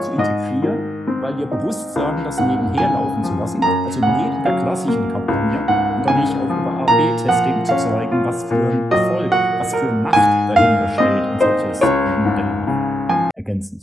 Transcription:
upright piano
Already playing: G#2 F3 G#3 F4 C#5
0.18 G#2 D#5
0.62 D#3
1.07 C4
1.51 D#4
1.96 C#2
2.38 G#2 F#5
2.78 C#3 G#5
3.23 F3
3.62 F#2 A#5
4.03 F#5
4.07 C#3
4.45 F#3 F5
4.88 A#3
5.28 C#2
5.68 G#2 F#5
6.08 C#3 G#5
6.50 F3
6.88 A#2 A#5
7.28 F3 F#5
7.69 C#4 F5
8.11 F4
8.51 A#2
8.91 F#3 D#5
9.32 F#4 F#5
9.73 A#4
10.13 G#2 G#5
10.56 D#3 F5
10.98 C4 D#5
11.41 D#4 C5
11.81 C#2 C#5
12.25 G#2
12.67 C#3
13.09 F3 G#5

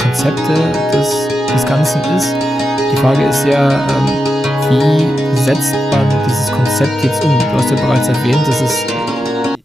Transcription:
twelve-string acoustic guitar
Already playing: F#3 C#4 F#4 G#4
0.00 B2
0.18 C#4
0.37 D#4
0.55 C#4
0.74 D#4
0.92 G#4
1.11 D#4
1.30 G#4
1.48 B2
1.66 C#4
1.85 D#4
2.04 C#4
2.22 D#4
2.41 G#4
2.59 D#4
2.78 G#4
2.96 C#3
3.15 B3
3.33 D#4
3.52 B3
3.70 D#4
3.89 G#4
4.07 D#4
4.26 G#4
4.44 C#3
4.62 B3
4.80 D#4
4.99 B3
5.18 D#4
5.36 G#4
5.55 D#4
5.73 G#4
5.92 G#2
6.10 B3
6.29 D#4
6.47 B3
6.65 D#4
6.84 A#4
7.03 D#4
7.21 A#4
7.40 G#2
7.59 B3
7.77 D#4
7.96 B3
8.14 D#4
8.33 A#4
8.51 D#4
8.70 A#4
8.88 A#2
9.07 C#4
9.26 F#4
9.44 C#4

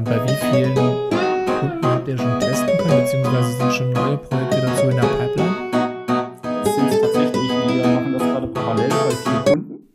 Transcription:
steel-string acoustic guitar
0.06 E3 B3 D#4 G#4
0.28 D#5
0.40 E3 B3 D#4 G#4
0.53 C#5
0.64 B4
0.76 E3 B3 D#4 G#4
1.11 G#2 D#3 F#3 C4 D#4 F#4 G#4
1.46 G#2 D#3 F#3 C4 D#4 G#4
1.74 E4
1.82 G#2 D#3 F#3 C4 D#4 G#4
2.18 C#3 G#3 B3 E4 G#4
2.42 D#5
2.52 C#3 G#3 B3 E4 G#4
2.68 C#5
2.79 B4
2.88 C#3 G#3 B3 E4 G#4 C#5
3.23 C#3 G#3 B3 F4 G#4 B4
3.59 C#3 G#3 B3 F4 G#4
3.95 C#3 G#3 B3 F4 G#4
4.31 F#2 C#3 E3 A3 C#4 F#4
4.51 D#5
4.67 F#2 C#3 E3 A3 C#4 F#4
4.77 C#5
4.91 B4
5.02 F#2 C#3 E3 A3 C#4 F#4 G#4
5.38 B2 F#3 A3 D#4 F#4
5.72 B2 F#3 A3 D#4 F#4
6.08 B2 F#3 A3 D#4 F#4
6.43 E3 B3 D#4 G#4
6.65 G#4
6.78 E3 B3 D#4 G#4
6.91 A4
7.03 B4
7.14 E3 B3 D#4 G#4
7.34 B4
7.49 E3 B3 D#4 G#4
7.68 E4
7.83 E3 B3 D#4 G#4
8.19 E3 B3 D#4 G#4
8.55 A2 C#3 E3 A3 C#4 G#4
8.77 G#4
8.90 A2 C#3 E3 A3 C#4 G#4 A4
9.10 B4
9.25 A2 C#3 E3 A3 C#4 G#4
9.46 C#5

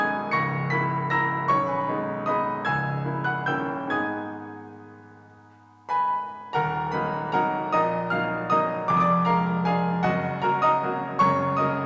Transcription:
grand piano
Already playing: B0 B1 G#3 B3 D#4 F#5 G#5 D#6 F#6 G#6
0.31 C#1 C#2 C#6 A#6 C#7
0.70 A#3 E4 B5 B6
1.10 A#3 E4 A#5 E6 A#6
1.48 B0 B1 C#5 C#6
1.67 B4 G#5 B5
1.88 G#3 B3 D#4
2.26 G#3 B3 D#4 D#5 B5 D#6
2.65 C#1 C#2 G#5 E6 G#6
3.05 A#3 E4
3.24 F#5 F#6
3.46 D#1 D#2 A#3 C#4 E4 G5 E6 G6
3.87 G#2 G#3 B3 D#4 G#6
3.91 G#5 D#6
5.89 B4 G#5 B5
6.53 D#1 D#2 A#4 F#5 A#5
6.92 F#3 A#3 D#4 B4 B5
7.32 F#3 A#3 D#4 A#4 F#5 A#5
7.72 A#1 A#2 D#5 A#5 D#6
8.10 F#3 A#3 D#4 F5 F6
8.50 F#3 A#3 D#4 D#5 A#5 D#6
8.88 F1 F2 D6
8.97 D6 D#6
9.01 D5
9.25 G#3 D4 A#4 F5 A#5
9.65 G#3 D4 G#4 F5 G#5
10.03 F#1 F#2 F#4 D#5 F#5
10.42 F#3 A#3 F#4 A#4 A#5
10.62 D#5 A#5 D#6
10.83 F#3 A#3 F#4
11.19 F#1 F#2 C#5 A#5 C#6
11.57 F#3 A#3 A#4 D#5 D#6

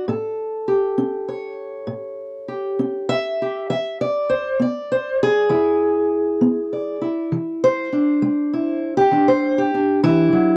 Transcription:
steel-string acoustic guitar
0.08 A2 A4
0.68 G4
0.98 C#4
1.29 C#5
1.87 A2
2.48 G4
2.79 C#4
3.09 E5
3.42 G4
3.70 E3 E5
4.01 D5
4.29 C5
4.60 B3 D5
4.92 C5
5.23 G#4
5.49 E3 E4
6.41 B3
6.73 D5
7.01 E4
7.32 E3
7.64 C5
7.92 D4
8.22 G#3
8.53 E4
8.97 G4
9.11 E3 D4
9.28 C5
9.58 G4
9.74 D4
10.03 E3 E4
10.33 F#3

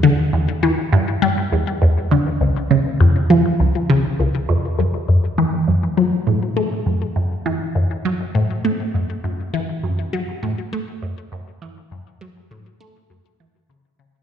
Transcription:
synth arpeggio sound
0.03 D3
0.33 E2
0.63 E3
0.93 G2
1.22 G3
1.52 E2
1.82 E2
2.11 D3
2.41 C#2
2.71 C#3
3.00 F2
3.30 F3
3.60 C#2
3.90 C#3
4.19 C#2
4.49 F2
4.79 F#2
5.08 F#2
5.38 E3
5.68 F#2
5.97 F#3
6.27 A2
6.57 A3
6.86 F#2
7.16 F#2
7.46 E3
7.75 F#2
8.05 F#3
8.35 A2
8.65 A3
8.94 F#2
9.24 F#2
9.54 E3
9.83 F#2
10.13 F#3
10.43 A2
10.73 A3
11.02 F#2
11.32 F#2
11.62 E3
11.91 F#2
12.21 F#3
12.51 A2
12.80 A3
13.10 F#2
13.40 E3
13.69 C#3
13.99 C#3

